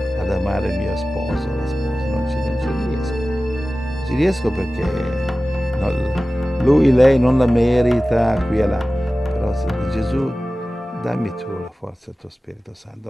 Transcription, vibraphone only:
0, 0, Header, 1, 2, 480
1, 0, Start_track
1, 0, Tempo, 882353
1, 718, Time_signature, 4, 2, 24, 8
1, 6353, End_track
2, 0, Start_track
2, 0, Title_t, "Vibraphone"
2, 0, Program_c, 0, 11
2, 0, Note_on_c, 0, 72, 74
2, 320, Note_off_c, 0, 72, 0
2, 374, Note_on_c, 0, 74, 83
2, 686, Note_off_c, 0, 74, 0
2, 710, Note_on_c, 0, 70, 80
2, 1053, Note_off_c, 0, 70, 0
2, 1090, Note_on_c, 0, 72, 74
2, 1404, Note_off_c, 0, 72, 0
2, 1432, Note_on_c, 0, 70, 74
2, 1655, Note_off_c, 0, 70, 0
2, 1672, Note_on_c, 0, 69, 73
2, 1895, Note_off_c, 0, 69, 0
2, 2641, Note_on_c, 0, 72, 90
2, 2978, Note_off_c, 0, 72, 0
2, 3014, Note_on_c, 0, 72, 77
2, 3326, Note_off_c, 0, 72, 0
2, 3357, Note_on_c, 0, 72, 82
2, 3696, Note_off_c, 0, 72, 0
2, 3739, Note_on_c, 0, 74, 76
2, 4162, Note_off_c, 0, 74, 0
2, 4221, Note_on_c, 0, 75, 86
2, 4530, Note_off_c, 0, 75, 0
2, 4553, Note_on_c, 0, 72, 89
2, 4894, Note_off_c, 0, 72, 0
2, 4937, Note_on_c, 0, 74, 78
2, 5247, Note_off_c, 0, 74, 0
2, 5279, Note_on_c, 0, 72, 77
2, 5499, Note_off_c, 0, 72, 0
2, 6353, End_track
0, 0, End_of_file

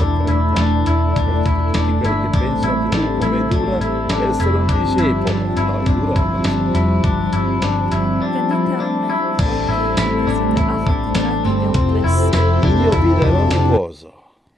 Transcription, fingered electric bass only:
0, 0, Header, 1, 2, 480
1, 0, Start_track
1, 0, Key_signature, 0, "minor"
1, 0, Tempo, 588235
1, 1905, Time_signature, 4, 2, 24, 8
1, 11249, End_track
2, 0, Start_track
2, 0, Title_t, "Fingered electric bass"
2, 0, Program_c, 0, 33
2, 0, Note_on_c, 0, 28, 85
2, 198, Note_off_c, 0, 28, 0
2, 226, Note_on_c, 0, 28, 83
2, 437, Note_off_c, 0, 28, 0
2, 462, Note_on_c, 0, 28, 89
2, 674, Note_off_c, 0, 28, 0
2, 705, Note_on_c, 0, 28, 76
2, 916, Note_off_c, 0, 28, 0
2, 948, Note_on_c, 0, 28, 94
2, 1158, Note_off_c, 0, 28, 0
2, 1186, Note_on_c, 0, 28, 88
2, 1397, Note_off_c, 0, 28, 0
2, 1424, Note_on_c, 0, 28, 94
2, 1636, Note_off_c, 0, 28, 0
2, 1660, Note_on_c, 0, 31, 74
2, 1873, Note_off_c, 0, 31, 0
2, 1907, Note_on_c, 0, 33, 85
2, 2117, Note_off_c, 0, 33, 0
2, 2139, Note_on_c, 0, 33, 90
2, 2353, Note_off_c, 0, 33, 0
2, 2381, Note_on_c, 0, 33, 94
2, 2594, Note_off_c, 0, 33, 0
2, 2620, Note_on_c, 0, 33, 80
2, 2834, Note_off_c, 0, 33, 0
2, 2867, Note_on_c, 0, 33, 82
2, 3077, Note_off_c, 0, 33, 0
2, 3106, Note_on_c, 0, 33, 83
2, 3317, Note_off_c, 0, 33, 0
2, 3343, Note_on_c, 0, 33, 88
2, 3555, Note_off_c, 0, 33, 0
2, 3586, Note_on_c, 0, 29, 79
2, 3825, Note_off_c, 0, 29, 0
2, 3825, Note_on_c, 0, 31, 91
2, 4036, Note_off_c, 0, 31, 0
2, 4060, Note_on_c, 0, 31, 89
2, 4274, Note_off_c, 0, 31, 0
2, 4299, Note_on_c, 0, 31, 85
2, 4513, Note_off_c, 0, 31, 0
2, 4540, Note_on_c, 0, 31, 85
2, 4753, Note_off_c, 0, 31, 0
2, 4784, Note_on_c, 0, 31, 94
2, 4995, Note_off_c, 0, 31, 0
2, 5023, Note_on_c, 0, 31, 87
2, 5235, Note_off_c, 0, 31, 0
2, 5261, Note_on_c, 0, 31, 88
2, 5474, Note_off_c, 0, 31, 0
2, 5499, Note_on_c, 0, 29, 79
2, 5713, Note_off_c, 0, 29, 0
2, 5742, Note_on_c, 0, 31, 81
2, 5955, Note_off_c, 0, 31, 0
2, 5981, Note_on_c, 0, 31, 88
2, 6194, Note_off_c, 0, 31, 0
2, 6223, Note_on_c, 0, 31, 91
2, 6435, Note_off_c, 0, 31, 0
2, 6464, Note_on_c, 0, 31, 79
2, 6676, Note_off_c, 0, 31, 0
2, 7662, Note_on_c, 0, 33, 93
2, 7875, Note_off_c, 0, 33, 0
2, 7903, Note_on_c, 0, 33, 100
2, 8115, Note_off_c, 0, 33, 0
2, 8143, Note_on_c, 0, 33, 99
2, 8355, Note_off_c, 0, 33, 0
2, 8380, Note_on_c, 0, 33, 93
2, 8593, Note_off_c, 0, 33, 0
2, 8626, Note_on_c, 0, 33, 110
2, 8837, Note_off_c, 0, 33, 0
2, 8865, Note_on_c, 0, 33, 88
2, 9076, Note_off_c, 0, 33, 0
2, 9105, Note_on_c, 0, 33, 103
2, 9316, Note_off_c, 0, 33, 0
2, 9343, Note_on_c, 0, 31, 92
2, 9555, Note_off_c, 0, 31, 0
2, 9584, Note_on_c, 0, 29, 98
2, 9796, Note_off_c, 0, 29, 0
2, 9823, Note_on_c, 0, 29, 96
2, 10035, Note_off_c, 0, 29, 0
2, 10064, Note_on_c, 0, 29, 102
2, 10275, Note_off_c, 0, 29, 0
2, 10304, Note_on_c, 0, 29, 92
2, 10516, Note_off_c, 0, 29, 0
2, 10545, Note_on_c, 0, 29, 91
2, 10756, Note_off_c, 0, 29, 0
2, 10786, Note_on_c, 0, 29, 99
2, 10997, Note_off_c, 0, 29, 0
2, 11022, Note_on_c, 0, 29, 110
2, 11235, Note_off_c, 0, 29, 0
2, 11249, End_track
0, 0, End_of_file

